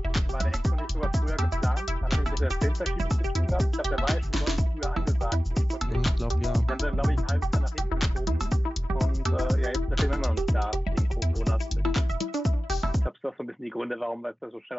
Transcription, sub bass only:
0.05 0.42 E1 medium
0.40 0.49 E2 medium
0.54 0.61 D1 medium
0.89 0.98 E1 loud
1.03 1.10 E1 loud
1.28 1.35 E1 loud
1.39 1.48 E2 loud
1.52 1.59 E1 medium
1.88 1.97 E1 medium
2.01 2.38 E1 loud
2.37 2.46 E2 medium
2.50 2.58 D1 medium
2.86 2.95 E1 loud
3.00 3.07 E1 medium
3.24 3.32 E1 loud
3.35 3.44 E2 loud
3.49 3.56 E1 medium
3.84 3.93 E1 medium
3.98 4.05 E1 loud
4.23 4.30 F#1 medium
4.34 4.43 G1 loud
4.47 4.63 E1 medium
4.83 4.92 E1 medium
4.96 5.04 E1 medium
5.21 5.28 E1 loud
5.32 5.41 E2 loud
5.46 5.53 E1 medium
5.81 5.90 E1 medium
5.95 6.32 E1 medium
6.30 6.39 E2 medium
6.44 6.51 D1 medium
6.80 6.88 E1 loud
6.93 7.00 E1 medium
7.18 7.25 E1 loud
7.29 7.38 E2 loud
7.42 7.50 E1 medium
7.78 7.87 E1 medium
7.92 8.29 E1 loud
8.27 8.36 E2 medium
8.41 8.48 D1 medium
8.76 8.85 E1 medium
8.90 8.97 E1 loud
9.14 9.22 E1 loud
9.25 9.34 E2 loud
9.39 9.46 E1 medium
9.75 9.84 E1 medium
9.88 10.25 E1 loud
10.24 10.33 E2 medium
10.37 10.45 D1 medium
10.73 10.82 E1 loud
10.86 10.94 E1 medium
11.11 11.18 E1 loud
11.22 11.31 E2 loud
11.36 11.43 E1 medium
11.71 11.86 G1 medium
11.85 11.92 E1 loud
12.09 12.17 E1 medium
12.70 12.79 E1 loud
12.83 12.91 E1 loud

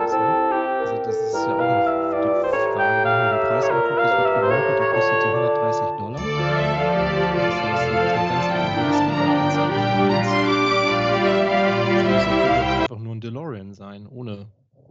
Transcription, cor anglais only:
0.11 0.54 A4 medium
0.52 0.93 G4 soft
1.34 1.62 A#4 soft
1.60 1.88 F5 medium
1.87 2.15 E5 soft
2.13 2.43 D5 medium
2.43 2.48 C5 soft
2.52 2.64 C#5 medium
2.79 3.04 G5 medium
3.05 3.34 F5 medium
3.32 3.64 E5 medium
3.63 3.73 C#5 medium
3.71 4.00 A#4 medium
3.98 4.27 F5 medium
4.25 4.42 E5 medium
4.42 4.52 C5 medium
4.51 4.79 C#5 medium
4.80 4.92 C#5 medium
4.93 5.35 C#5 medium
5.34 5.96 D5 soft

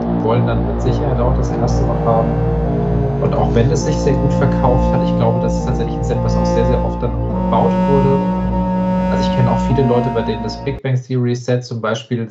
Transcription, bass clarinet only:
1.47 2.67 D#3 medium
2.65 3.81 C#3 medium
3.80 5.52 F3 medium
5.52 5.60 F3 medium
5.59 6.16 D#3 medium
6.15 7.08 F3 loud
7.29 8.51 F#3 loud
7.29 7.34 A3 medium
8.51 9.72 F#3 loud
9.71 10.60 A#3 loud

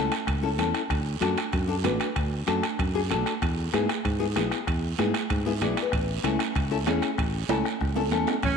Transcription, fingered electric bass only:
0.27 0.59 C#2 medium
0.59 0.71 E2 medium
0.90 1.15 D2 medium
1.21 1.34 F#2 loud
1.53 1.86 F#2 medium
1.85 1.97 A1 medium
2.16 2.41 D2 medium
2.48 2.60 F#2 medium
2.79 3.12 F#2 medium
3.11 3.23 B1 medium
3.42 3.67 E2 medium
3.74 3.86 G#2 medium
4.05 4.39 G#2 medium
4.37 4.49 B1 medium
4.67 4.92 E2 medium
4.99 5.12 G#2 medium
5.30 5.63 G#2 medium
5.62 5.74 B1 medium
5.93 6.18 A1 medium
6.24 6.36 C#2 medium
6.56 6.87 C#2 medium
6.87 6.99 E2 medium
7.18 7.43 A1 medium
7.49 7.62 C#2 medium
7.81 8.11 C#2 medium
8.11 8.24 E2 medium
8.43 8.56 A1 medium

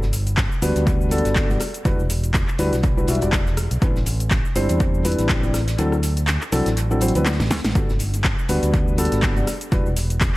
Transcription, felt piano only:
0.62 1.09 G3 medium
0.62 1.09 B3 medium
0.62 1.09 D4 medium
0.62 1.09 F#4 medium
0.62 1.09 B4 loud
1.11 1.46 G3 loud
1.11 1.46 B3 medium
1.11 1.46 D4 medium
1.11 1.46 F#4 medium
1.11 1.47 A4 loud
1.50 1.59 G3 medium
1.50 1.59 B3 medium
1.50 1.59 D4 medium
1.50 1.59 F#4 medium
1.50 1.59 D5 medium
1.85 1.99 G3 medium
1.85 1.99 D4 medium
1.85 2.00 E4 medium
1.85 2.00 F#4 medium
1.85 2.00 B4 loud
2.59 2.73 G3 loud
2.59 2.73 D4 medium
2.59 2.73 E4 medium
2.59 2.73 F#4 medium
2.59 2.73 B4 loud
2.97 3.06 G3 medium
2.97 3.06 D4 medium
2.97 3.06 E4 medium
2.97 3.06 F#4 medium
2.97 3.06 B4 medium
3.08 3.19 G3 medium
3.08 3.19 D4 medium
3.08 3.19 E4 medium
3.08 3.19 F#4 medium
3.08 3.19 E5 loud
3.22 3.33 G3 medium
3.22 3.33 D4 medium
3.22 3.33 E4 medium
3.22 3.33 F#4 medium
3.22 3.34 D5 medium
3.82 3.96 G3 medium
3.82 3.96 C4 medium
3.82 3.96 D4 medium
3.82 3.96 E4 medium
3.82 3.96 B4 medium
4.55 5.02 G3 loud
4.55 5.02 C4 medium
4.55 5.02 D4 medium
4.55 5.02 E4 medium
4.55 5.02 C5 loud
5.05 5.40 G3 medium
5.05 5.40 C4 medium
5.05 5.40 D4 medium
5.05 5.40 E4 medium
5.05 5.40 B4 loud
5.43 5.55 G3 medium
5.43 5.55 C4 medium
5.43 5.55 D4 medium
5.43 5.55 E4 medium
5.43 5.55 D5 medium
5.78 5.93 F#3 loud
5.78 5.93 C4 medium
5.78 5.93 D4 medium
5.78 5.93 E4 medium
5.78 5.93 A4 loud
6.52 6.67 F#3 loud
6.52 6.67 C4 medium
6.52 6.67 D4 medium
6.52 6.67 E4 medium
6.52 6.67 A4 loud
6.91 6.99 F#3 medium
6.91 6.99 C4 medium
6.91 6.99 D4 medium
6.91 6.99 E4 medium
6.91 6.99 A4 medium
7.01 7.12 F#3 medium
7.01 7.12 C4 medium
7.01 7.12 D4 medium
7.01 7.12 E4 medium
7.01 7.12 C5 loud
7.15 7.27 F#3 medium
7.15 7.27 C4 medium
7.15 7.27 D4 medium
7.15 7.27 E4 medium
7.15 7.27 B4 loud
7.75 7.90 G3 medium
7.75 7.90 B3 medium
7.75 7.90 D4 medium
7.75 7.90 F#4 medium
7.75 7.90 A4 medium
8.49 8.96 G3 medium
8.49 8.96 B3 medium
8.49 8.96 D4 medium
8.49 8.96 F#4 medium
8.49 8.96 B4 loud
8.98 9.33 G3 medium
8.98 9.33 B3 medium
8.98 9.33 D4 medium
8.98 9.33 F#4 medium
8.98 9.33 A4 loud
9.36 9.46 G3 medium
9.36 9.46 B3 medium
9.36 9.46 D4 medium
9.36 9.46 F#4 medium
9.36 9.46 D5 medium
9.72 9.86 G3 medium
9.72 9.86 D4 medium
9.72 9.86 E4 medium
9.72 9.86 F#4 medium
9.72 9.86 B4 loud

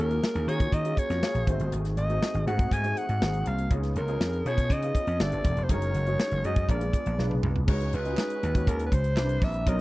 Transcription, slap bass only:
0.00 0.18 D#2 medium
0.35 0.45 D#2 medium
0.47 0.68 D#3 medium
0.72 0.93 D#3 medium
1.10 1.20 F2 medium
1.34 1.45 A#1 medium
1.47 1.58 G#1 medium
1.60 1.70 G1 medium
1.72 1.93 G#1 loud
1.97 2.17 G#1 loud
2.34 2.44 G#1 medium
2.47 2.67 G#2 medium
2.72 2.92 G#2 medium
3.09 3.19 G#2 medium
3.22 3.42 G#1 loud
3.47 3.67 C2 medium
3.71 3.91 C#2 medium
3.96 4.16 C#2 medium
4.20 4.41 F2 medium
4.45 4.70 B2 medium
4.70 4.91 C#3 loud
5.07 5.18 F2 medium
5.20 5.30 G1 loud
5.32 5.42 G1 medium
5.45 5.55 E1 medium
5.57 5.67 F1 medium
5.70 5.90 F#1 medium
5.95 6.15 F#1 loud
6.32 6.42 F#1 medium
6.44 6.65 F#2 medium
6.69 6.89 A#1 medium
7.06 7.16 A#1 medium
7.19 7.39 B1 medium
7.44 7.64 C2 medium
7.68 7.89 C#2 medium
7.93 8.14 C#2 medium
8.43 8.63 D#2 medium
8.67 8.88 D#2 medium
8.92 9.17 C#2 medium
9.17 9.38 C2 medium
9.42 9.67 A#1 medium
9.67 9.81 B1 loud

